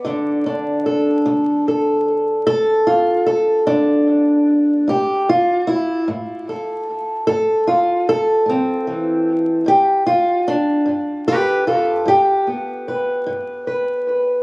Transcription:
steel-string acoustic guitar
Already playing: D5
0.05 D2 D3 D4
0.46 D4
0.86 A4
1.26 D2
1.68 A4
2.47 D2 A4
2.87 F4
3.26 A4
3.67 D2 D4
4.88 A2 G4
5.29 F4
5.67 E4
6.08 A2
6.49 A4
7.27 A2 A4
7.67 F4
8.09 A4
8.46 A2 C4
8.87 E3
9.66 G2 G4
10.06 F4
10.48 D4
10.86 G2
11.28 G4 B4
11.67 F4 A4
12.06 G2 G4
12.47 B3
12.88 B4
13.26 G2
13.67 B4

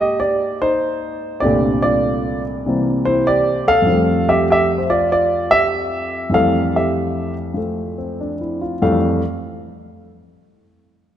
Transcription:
grand piano
Already playing: G#2 G#3 A#3 C4
0.00 G4 D#5
0.20 G4 D5
0.62 D#4 C5
1.40 C2 G2 D3 G4 D5
1.45 A#2 A3 D4
1.82 F4 D5
2.66 C3 E3 G3 A#3 C4
3.05 E4 C5
3.27 G4 D5
3.68 A4 F5
3.82 F2
3.86 F3 G3
3.93 A3
4.29 G4 E5
4.50 G4 E5
4.78 C5
4.90 F4 D5
5.12 F4 D5
5.51 G4 E5
6.30 F2 E3 G3
6.34 A3 A4 F5
6.76 G4 E5
7.54 F3 A3
7.98 C4
8.20 D4
8.41 E4
8.61 F4
8.82 F2 E3 G3 A3 F5

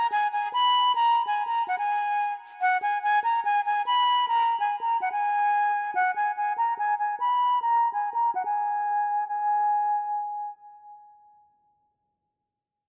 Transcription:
flute
0.12 G#5
0.32 G#5
0.53 B5
0.95 A#5
1.27 G#5
1.47 A#5
1.68 F#5
1.78 G#5
2.61 F#5
2.82 G#5
3.03 G#5
3.24 A#5
3.45 G#5
3.66 G#5
3.86 B5
4.28 A#5
4.60 G#5
4.81 A#5
5.02 F#5
5.12 G#5
5.95 F#5
6.16 G#5
6.37 G#5
6.58 A#5
6.79 G#5
6.99 G#5
7.20 B5
7.62 A#5
7.94 G#5
8.14 A#5
8.35 F#5
8.45 G#5
9.28 G#5

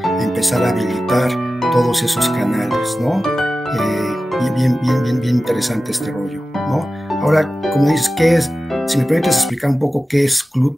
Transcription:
grand piano
0.04 F#2 A4 A5
0.56 F#3 E5 E6
1.09 B2 D5 D6
1.62 E3 B4 B5
2.17 B2 E5 E6
2.71 A2 C5 C6
3.24 D3 D5 D6
3.38 F#5 F#6
3.66 E5 E6
3.78 F#3 D5 D6
4.32 E3 C5 C6
4.88 D3 C5 C6
5.45 B2 B4 B5
6.00 D3
6.54 G2 D5 G5 B5
7.10 G3 D4 G4 A5
7.63 G3 D4 G4 B4 D5 G5
7.89 A5
8.04 G5
8.17 E2 F#5
8.70 G3 C4 G4 C5 E5
9.23 G3 C4 G4 C5 E5 G5
9.37 F#5

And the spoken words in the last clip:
empezar a habilitar todos esos canales, ¿no? Eh, bien, bien, bien, bien, bien interesante este rollo, ¿no? Ahora, como dices, ¿qué es? Si me permites explicar un poco qué es Club.